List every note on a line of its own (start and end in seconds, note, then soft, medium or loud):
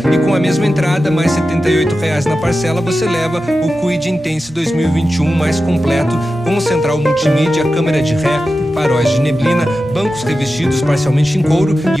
0.04 0.63 C3 medium
0.04 1.04 D#3 medium
0.04 0.45 A#3 medium
0.04 0.47 D#4 medium
0.04 0.46 G4 medium
0.46 1.22 A#3 medium
0.46 1.23 G4 medium
0.64 1.05 D3 medium
1.05 1.24 D#3 medium
1.25 1.83 F2 medium
1.25 2.42 F3 medium
1.25 2.42 C#4 medium
1.25 1.66 D#4 medium
1.25 1.67 F4 medium
1.66 1.85 F#4 loud
1.84 2.25 G#2 medium
1.84 2.26 G#4 medium
2.26 2.44 A2 medium
2.26 2.45 A4 loud
2.44 4.81 A#2 medium
2.44 2.86 G4 medium
2.87 3.05 F#4 medium
3.07 3.46 F4 medium
3.48 3.66 D#4 medium
3.68 4.26 D4 medium
4.66 4.82 A#3 medium
4.84 6.04 F2 medium
5.26 5.44 C4 soft
5.45 7.84 G#3 soft
5.45 5.85 C4 soft
5.45 6.03 G4 soft
5.87 6.05 E4 medium
6.04 7.21 A#2 medium
6.04 6.46 F4 medium
6.46 6.64 G4 medium
6.66 7.05 A#4 medium
7.05 7.24 C5 loud
7.22 11.42 D#3 medium
7.22 7.44 D5 loud
7.46 7.64 A#4 medium
7.65 7.84 G4 medium
7.86 8.25 D#4 medium
8.25 8.44 F4 medium
8.47 8.86 G4 medium
8.85 9.03 A#4 medium
9.02 9.41 C3 medium
9.02 9.45 D5 medium
9.41 9.62 A#2 medium
9.46 9.64 C5 loud
9.62 10.80 A2 medium
9.67 10.05 B4 loud
10.05 10.23 A4 medium
10.22 10.63 B2 medium
10.22 10.65 G#4 medium
10.64 10.82 C3 medium
10.64 10.84 G4 medium
10.82 11.96 D3 medium
10.82 11.44 F#4 medium
11.44 11.84 D#3 medium
11.84 11.96 F#3 medium
11.84 11.96 E4 loud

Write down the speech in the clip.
E com a mesma entrada mais 78 reais na parcela você leva o Quid Intense 2021 mais completo com central multimídia, câmera de ré, faróis de neblina, bancos revestidos parcialmente em couro e